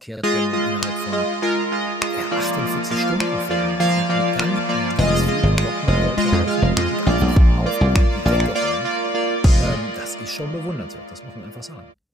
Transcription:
0.23 analog polysynth G#3 F4 D#5
0.53 analog polysynth G#3 F4 D#5
0.83 analog polysynth G#3 F4 D#5, finger snap
1.12 analog polysynth G#3 F4 D#5
1.42 analog polysynth G#3 F4 A#4
1.72 analog polysynth G#3 F4 D#5
2.02 analog polysynth G#3 F4 D#5, finger snap
2.31 analog polysynth F3 A#3 F4 D5
2.91 analog polysynth F3 A#3 F4 F5
3.20 analog polysynth F3 A#3 F4 D5, finger snap
3.50 analog polysynth F3 A#3 F4 D5
3.80 analog polysynth F3 A#3 F4 F5
4.09 analog polysynth F3 A#3 F4 D5
4.39 analog polysynth F3 A#3 F4 D5, finger snap
4.69 analog polysynth F3 A#3 F4 D5
4.98 slap bass F1, analog polysynth G#3 F4 D#5
5.28 analog polysynth G#3 F4 D#5
5.43 slap bass G#1
5.58 analog polysynth G#3 F4 D#5, finger snap
5.87 slap bass F1, analog polysynth G#3 F4 D#5
6.17 analog polysynth G#3 F4 D#5, muted slap bass stroke
6.32 slap bass F2
6.47 analog polysynth G#3 F4 F5
6.62 slap bass F1
6.77 slap bass F2, analog polysynth G#3 F4 D#5, finger snap
7.06 slap bass A#1, analog polysynth A#3 F4 D5
7.21 slap bass B1
7.36 slap bass A#1, kick
7.66 analog polysynth A#3 F4 D5
7.81 slap bass C2
7.96 analog polysynth A#3 F4 D5, finger snap, kick
8.25 slap bass A#1, analog polysynth A#3 F4 D5
8.40 finger snap
8.55 analog polysynth A#3 F4 D5
8.85 analog polysynth A#3 F4 D5
9.14 analog polysynth A#3 F4 D5
9.44 slap bass F1, analog polysynth G#3 F4 D#5, kick, crash

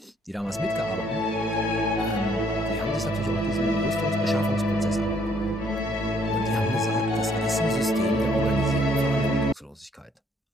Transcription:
0.46 double bass section A1, cello section A2, viola section E3 E4, violin section A4 C#5 E5
1.12 violin section A5
1.34 violin section G#5
1.99 violin section F#5
2.20 violin section E5
2.85 violin section D5
3.05 double bass section G#1, cello section G#2, violin section B4 D5 E5
5.62 double bass section A1, cello section A2, viola section A3 E4, violin section A4 C#5 E5
6.25 violin section A5
6.46 violin section G#5
7.10 violin section F#5
7.32 violin section E5
7.96 violin section D5
8.15 double bass section C#2, cello section C#3, violin section E5

